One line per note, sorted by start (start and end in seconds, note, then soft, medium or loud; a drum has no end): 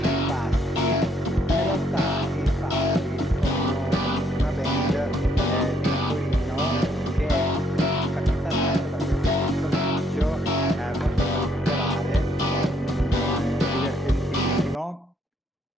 0.00 7.29 F#2 medium
0.00 7.29 C#3 medium
0.00 3.40 C#4 medium
0.00 3.40 E4 medium
0.00 3.40 F#4 medium
0.00 3.40 A#4 medium
0.04 0.50 F#1 medium
0.04 0.28 C#4 medium
0.04 0.28 E4 medium
0.04 0.28 A#4 medium
0.04 0.27 E5 loud
0.04 snare medium
0.04 open hi-hat medium
0.29 muted overdriven electric guitar stroke soft
0.29 open hi-hat medium
0.53 0.76 F#1 medium
0.53 muted overdriven electric guitar stroke soft
0.53 kick medium
0.53 open hi-hat medium
0.76 1.00 F#1 medium
0.76 1.01 C#4 medium
0.76 1.01 E4 medium
0.76 1.01 A#4 medium
0.76 1.01 E5 medium
0.76 open hi-hat medium
0.91 snare soft
1.02 1.25 F#1 medium
1.02 muted overdriven electric guitar stroke soft
1.02 snare loud
1.02 open hi-hat medium
1.25 1.49 F#1 medium
1.25 muted overdriven electric guitar stroke soft
1.25 open hi-hat medium
1.37 kick medium
1.49 1.72 F#1 medium
1.49 1.74 C#4 medium
1.49 1.73 E4 loud
1.49 1.73 A#4 medium
1.49 1.73 E5 medium
1.49 kick medium
1.49 open hi-hat medium
1.74 1.97 F#1 medium
1.74 muted overdriven electric guitar stroke soft
1.74 open hi-hat soft
1.97 2.43 F#1 medium
1.97 2.22 C#4 medium
1.97 2.22 E4 medium
1.97 2.23 A#4 medium
1.97 2.22 E5 loud
1.97 snare medium
1.97 open hi-hat medium
2.22 muted overdriven electric guitar stroke soft
2.22 open hi-hat soft
2.46 2.69 F#1 medium
2.46 muted overdriven electric guitar stroke soft
2.46 kick medium
2.46 open hi-hat medium
2.71 2.95 F#1 medium
2.71 2.94 C#4 medium
2.71 2.94 E4 medium
2.71 2.94 A#4 medium
2.71 2.94 E5 medium
2.71 open hi-hat medium
2.95 3.18 F#1 medium
2.95 muted overdriven electric guitar stroke soft
2.95 snare loud
2.95 open hi-hat medium
3.19 3.43 F#1 medium
3.19 muted overdriven electric guitar stroke soft
3.19 snare soft
3.19 open hi-hat medium
3.31 kick medium
3.42 3.66 F#1 medium
3.42 7.27 B3 medium
3.42 3.68 B3 medium
3.42 7.26 G4 medium
3.42 3.68 G4 medium
3.42 5.35 B4 medium
3.42 7.27 D5 medium
3.42 kick medium
3.42 open hi-hat medium
3.46 3.68 B4 medium
3.46 3.68 D5 medium
3.68 3.91 F#1 medium
3.68 muted overdriven electric guitar stroke soft
3.68 open hi-hat soft
3.92 4.38 F#1 medium
3.92 4.16 B3 medium
3.92 4.16 G4 medium
3.92 4.16 B4 medium
3.92 4.16 D5 medium
3.92 snare medium
3.92 open hi-hat medium
4.16 muted overdriven electric guitar stroke soft
4.16 open hi-hat medium
4.40 4.63 F#1 medium
4.40 muted overdriven electric guitar stroke soft
4.40 kick loud
4.40 open hi-hat medium
4.64 4.88 F#1 medium
4.64 4.87 B3 medium
4.64 4.88 G4 medium
4.64 4.88 B4 medium
4.64 4.88 D5 medium
4.64 open hi-hat medium
4.88 5.12 F#1 medium
4.88 muted overdriven electric guitar stroke soft
4.88 snare loud
4.88 open hi-hat medium
5.13 5.36 F#1 medium
5.13 muted overdriven electric guitar stroke soft
5.13 snare soft
5.13 open hi-hat medium
5.25 kick medium
5.37 5.60 F#1 medium
5.37 5.61 B3 medium
5.37 5.61 G4 medium
5.37 5.60 B4 medium
5.37 7.29 C#5 medium
5.37 5.60 D5 medium
5.37 kick medium
5.37 open hi-hat medium
5.61 5.84 F#1 medium
5.61 muted overdriven electric guitar stroke soft
5.61 open hi-hat soft
5.85 6.32 F#1 medium
5.85 6.09 B3 medium
5.85 6.10 G4 medium
5.85 6.10 B4 medium
5.85 6.09 D5 medium
5.85 snare loud
5.85 open hi-hat medium
6.10 muted overdriven electric guitar stroke soft
6.10 open hi-hat medium
6.33 6.57 F#1 medium
6.33 muted overdriven electric guitar stroke soft
6.33 kick loud
6.33 open hi-hat medium
6.58 6.82 F#1 medium
6.58 6.81 B3 medium
6.58 6.81 G4 medium
6.58 6.81 B4 medium
6.58 6.82 D5 medium
6.58 open hi-hat medium
6.82 7.05 F#1 medium
6.82 muted overdriven electric guitar stroke soft
6.82 snare medium
6.82 open hi-hat medium
7.06 7.30 F#1 medium
7.06 muted overdriven electric guitar stroke soft
7.06 open hi-hat medium
7.18 kick medium
7.28 7.53 F#1 medium
7.28 14.75 F#2 medium
7.28 14.75 C#3 medium
7.28 11.13 C#4 medium
7.28 7.55 C#4 medium
7.28 11.14 E4 medium
7.28 7.55 E4 medium
7.28 11.14 F#4 medium
7.28 11.14 A#4 medium
7.28 7.55 A#4 medium
7.28 7.55 E5 medium
7.28 kick medium
7.28 open hi-hat medium
7.55 7.79 F#1 medium
7.55 muted overdriven electric guitar stroke soft
7.55 open hi-hat soft
7.78 8.25 F#1 medium
7.78 8.04 C#4 medium
7.78 8.04 E4 medium
7.78 8.04 A#4 medium
7.78 8.03 E5 medium
7.78 snare loud
7.78 open hi-hat medium
8.02 muted overdriven electric guitar stroke soft
8.02 open hi-hat soft
8.26 8.50 F#1 medium
8.26 muted overdriven electric guitar stroke soft
8.26 kick loud
8.26 open hi-hat medium
8.50 8.75 F#1 medium
8.50 8.76 C#4 medium
8.50 8.76 E4 medium
8.50 8.76 A#4 medium
8.50 8.76 E5 medium
8.50 open hi-hat medium
8.75 8.99 F#1 medium
8.75 muted overdriven electric guitar stroke soft
8.75 snare loud
8.75 open hi-hat medium
9.00 9.23 F#1 medium
9.00 muted overdriven electric guitar stroke soft
9.00 snare soft
9.00 open hi-hat medium
9.12 kick medium
9.24 9.48 F#1 loud
9.24 9.48 C#4 medium
9.24 9.48 E4 medium
9.24 9.48 A#4 medium
9.24 9.48 E5 medium
9.24 kick medium
9.24 open hi-hat medium
9.48 9.72 F#1 medium
9.48 muted overdriven electric guitar stroke medium
9.48 open hi-hat medium
9.72 10.19 F#1 medium
9.72 9.97 C#4 loud
9.72 9.96 E4 medium
9.72 9.96 A#4 loud
9.72 9.95 E5 loud
9.72 snare loud
9.72 open hi-hat medium
9.97 muted overdriven electric guitar stroke soft
9.97 open hi-hat medium
10.21 10.45 F#1 medium
10.21 muted overdriven electric guitar stroke soft
10.21 kick loud
10.21 open hi-hat medium
10.46 10.69 F#1 medium
10.46 10.70 C#4 medium
10.46 10.70 E4 medium
10.46 10.70 A#4 medium
10.46 10.70 E5 loud
10.46 open hi-hat medium
10.70 10.94 F#1 medium
10.70 muted overdriven electric guitar stroke soft
10.70 snare loud
10.70 open hi-hat medium
10.94 11.18 F#1 medium
10.94 muted overdriven electric guitar stroke soft
10.94 open hi-hat medium
11.06 kick medium
11.18 11.42 F#1 medium
11.18 11.43 B3 medium
11.18 14.75 B3 medium
11.18 11.43 G4 medium
11.18 14.75 G4 medium
11.18 13.11 B4 medium
11.18 11.43 B4 medium
11.18 14.75 D5 medium
11.18 11.42 D5 loud
11.18 kick medium
11.18 open hi-hat medium
11.42 11.67 F#1 medium
11.42 muted overdriven electric guitar stroke medium
11.42 open hi-hat soft
11.66 12.14 F#1 medium
11.66 11.91 B3 medium
11.66 11.91 G4 medium
11.66 11.91 B4 medium
11.66 11.92 D5 loud
11.66 snare medium
11.66 open hi-hat medium
11.90 muted overdriven electric guitar stroke soft
11.90 open hi-hat medium
12.14 12.38 F#1 medium
12.14 muted overdriven electric guitar stroke soft
12.14 kick medium
12.14 open hi-hat medium
12.39 12.63 F#1 medium
12.39 12.62 B3 medium
12.39 12.62 G4 medium
12.39 12.63 B4 medium
12.39 12.63 D5 medium
12.39 open hi-hat medium
12.63 muted overdriven electric guitar stroke soft
12.63 snare loud
12.63 open hi-hat medium
12.88 13.11 F#1 medium
12.88 muted overdriven electric guitar stroke soft
12.88 snare soft
12.88 open hi-hat medium
13.00 kick medium
13.12 13.35 F#1 medium
13.12 13.36 B3 medium
13.12 13.36 G4 medium
13.12 13.36 B4 loud
13.12 14.75 C#5 medium
13.12 13.36 D5 medium
13.12 kick medium
13.12 open hi-hat medium
13.36 13.60 F#1 medium
13.36 muted overdriven electric guitar stroke soft
13.36 open hi-hat medium
13.60 14.07 F#1 medium
13.60 13.85 B3 medium
13.60 13.84 G4 medium
13.60 13.85 B4 medium
13.60 13.84 D5 loud
13.60 snare medium
13.60 open hi-hat medium
13.85 muted overdriven electric guitar stroke soft
13.85 open hi-hat medium
14.09 14.33 F#1 medium
14.09 muted overdriven electric guitar stroke soft
14.09 kick loud
14.09 open hi-hat medium
14.34 14.57 F#1 medium
14.34 14.58 B3 medium
14.34 14.58 G4 medium
14.34 14.58 B4 medium
14.34 14.58 D5 medium
14.34 open hi-hat medium
14.47 snare soft
14.58 14.75 F#1 medium
14.58 muted overdriven electric guitar stroke soft
14.58 snare loud
14.58 open hi-hat medium